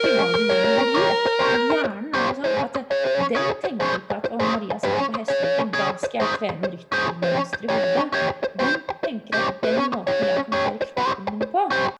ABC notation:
X:1
M:4/4
L:1/16
Q:1/4=100
K:Ab
V:1 name="Lead electric guitar"
B12 z4 | z16 | z16 | z16 |
z16 |]
V:2 name="Overdriven electric guitar"
[DGc] z2 [DGd] [DGd] z [DGd] z2 [DGc] z4 [DGc] z | [DAc] z2 [DAd] [DAd] z [DAd] z2 [DAc] z3 [DAc] z2 | [DAc] z2 [DAd] [DAd] z [DAd] z2 [DAc] z4 [DAc] z | [DGc] z2 [DGd] [DGd] z [DGd] z2 [DGc] z4 [DGc] z |
[DGc] z2 [DGd] [DGd] z [DGd] z2 [DGc] z4 [DGc] z |]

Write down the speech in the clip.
ikke hva du gjør når du rir. Sånn hjernen er jo sånn at den tenker jo ikke at om Maria sitter på hesteryggen, da skal jeg trene ryttermønster i hodet. Den mm. tenker at den måten jeg håndterer kroppen min på,